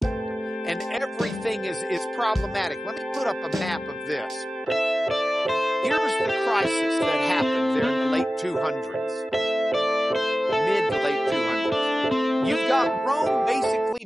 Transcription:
<<
  \new Staff \with { instrumentName = "Grand piano" } { \time 12/8 \key a \minor \tempo 4. = 52 <a b' c'' g''>1. | <a' c'' e''>8 <a' c'' e''>8 <a' c'' e''>8 <a' c'' e''>8 <a' c'' e''>8 <a' c'' e''>8 <a' c'' e''>8 <a' c'' e''>8 <a' c'' e''>8 <a' c'' g''>8 <a' c'' e''>8 <a' c'' e''>8 | <a' c'' e''>8 <a' c'' e''>8 <a' c'' e''>8 <a' c'' e''>8 <a' c'' e''>8 <a' c'' e''>8 <a' c'' e''>8 <a' c'' e''>8 <a' c'' e''>8 <a' c'' e''>8 <a' c'' e''>8 <a' c'' e''>8 | }
  \new Staff \with { instrumentName = "Clean electric guitar" } { \time 12/8 \key a \minor r1. | r1. | r1 r8 a'8 g'8 a'8 | }
  \new Staff \with { instrumentName = "Electric slide guitar" } { \time 12/8 \key a \minor r1. | e''8 d''8 c''8 a'8 g'8 e'8 d'8 c'8 c'8 r4. | e''8 d''8 c''8 a'8 g'8 e'8 d'8 c'8 e'8 r4. | }
  \new Staff \with { instrumentName = "Tonewheel organ" } { \time 12/8 \key a \minor <c' g' a'>1. | <c' e' a'>1. | <a c' e'>1. | }
  \new DrumStaff \with { instrumentName = "Drums" } \drummode { \time 12/8 <hh bd>4 hh8 <hh sn>4 hh8 <hh bd>4 hh8 <hh sn>4 hh8 | r4. r4. r4. r4. | r4. r4. r4. r4. | }
>>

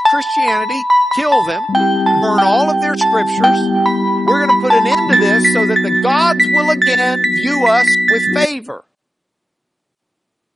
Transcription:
<<
  \new Staff \with { instrumentName = "Synth bell" } { \time 4/4 \key b \phrygian \tempo 4 = 142 a''4 b''4 b''8 b''8 a''8 r8 | g''8. a''16 r8 g''4. a''4 | g''4 b''4 b''8 b''8 a''8 b''8 | a'''8. b'''16 r8 a'''4. b'''4 |
a'''4 b'''4 b'''8 b'''8 a'''8 r8 | }
  \new Staff \with { instrumentName = "Tine electric piano" } { \time 4/4 \key b \phrygian r1 | <g c' e' g'>1 | <g b e' g'>1 | <fis b dis' fis'>1~ |
<fis b dis' fis'>2.~ <fis b dis' fis'>8 <fis b dis' fis'>8 | }
>>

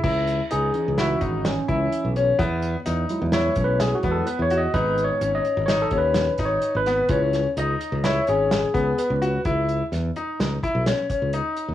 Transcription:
<<
  \new Staff \with { instrumentName = "Tine electric piano" } { \time 5/4 \key cis \minor \tempo 4 = 128 r4 gis'4 fis'4 cis'4. r8 | r2 \tuplet 3/2 { cis''4 b'8 gis'8 fis'8 a'8 b'8 cis''8 dis''8 } | \tuplet 3/2 { b'4 cis''8~ cis''8 dis''4 cis''8 a'8 b'8~ b'4 cis''8~ cis''8 b'4~ } | b'8 r8 dis''4 cis''8 gis'4. b'4 |
r1 r4 | }
  \new Staff \with { instrumentName = "Tine electric piano" } { \time 5/4 \key cis \minor r4. <e cis' dis'>2.~ <e cis' dis'>8 | r4. <fis gis e'>2 <fis gis e'>8 r4 | <gis b dis'>4. r2. r8 | <gis cis' e'>8 r1 r8 |
r1 r4 | }
  \new Staff \with { instrumentName = "Grand piano" } { \time 5/4 \key cis \minor e'4 dis'4 e'8 dis'4 e'4 cis'8 | b4 dis'4 e'8 cis'4 b4 fis'8 | dis'4 cis'4 dis'8 cis'4 dis'4 b8 | cis'4 dis'4 e'8 cis'4 b4 fis'8 |
e'4 r8 dis'4 e'8 cis'8 cis'8 dis'4 | }
  \new Staff \with { instrumentName = "Fingered electric bass" } { \clef bass \time 5/4 \key cis \minor cis,4 cis,8 r16 cis,8. gis,,4 cis,8 r16 b,,8. | e,4 e,8 r16 e,8. b,,4 e,8 r16 e,8. | gis,,4 gis,,8 r16 gis,,8. dis,4 gis,,8 r16 gis,,8. | cis,4 cis,8 r16 cis,8. gis,,4 cis,8 r16 cis,8. |
cis,4 e,8 r8 cis,8 r16 b,,8 r8 cis,8 r8 dis,16 | }
  \new DrumStaff \with { instrumentName = "Drums" } \drummode { \time 5/4 <cymc bd>8 hh8 hh8 hh8 <hh sn>8 <hh bd>8 <hh sn>8 <hh bd>8 hh8 hh8 | <hh bd>8 hh8 <hh sn>8 hh8 <hh sn>8 <hh bd>8 <hh sn>8 <hh bd>8 hh8 hh8 | <hh bd>8 hh8 hh8 hh8 <hh sn>8 <hh bd>8 <hh sn>8 <hh bd sn>8 hh8 <hh sn>8 | <hh bd>8 <hh sn>8 hh8 hh8 <hh sn>8 hh8 <hh sn>8 <hh bd>8 hh8 hh8 |
<hh bd>8 hh8 <hh sn>8 hh8 <hh sn>8 <hh bd>8 <hh sn>8 <hh bd>8 hh8 hh8 | }
>>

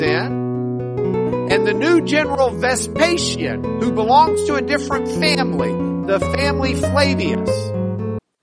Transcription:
\new Staff \with { instrumentName = "Nylon-string guitar" } { \time 3/4 \key cis \minor \tempo 4 = 89 << { fis'4~ fis'16 gis'16 a'16 b'16 a'4 | b'4 cis''4 b'4 | gis'4 a'8 b'8 b'4 | cis''4 dis''4 bis'4 | } \\ { \tuplet 3/2 { b,8 b8 cis'8 b8 fis8 dis'8 cis'8 dis'8 fis8 } | \tuplet 3/2 { e,8 gis8 a8 gis8 b,8 b8 a8 b8 b,8 } | \tuplet 3/2 { eis,8 b8 cis'8 b8 eis8 cis'8 b8 cis'8 eis8 } | \tuplet 3/2 { e,8 gis8 <gis cis'>8 fis,8 fis8 <fis a>8 gis,8 fis8 <fis a>8 } | } >> }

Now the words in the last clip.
in and the new general Vespasian, who belongs to a different family, the family Flavius,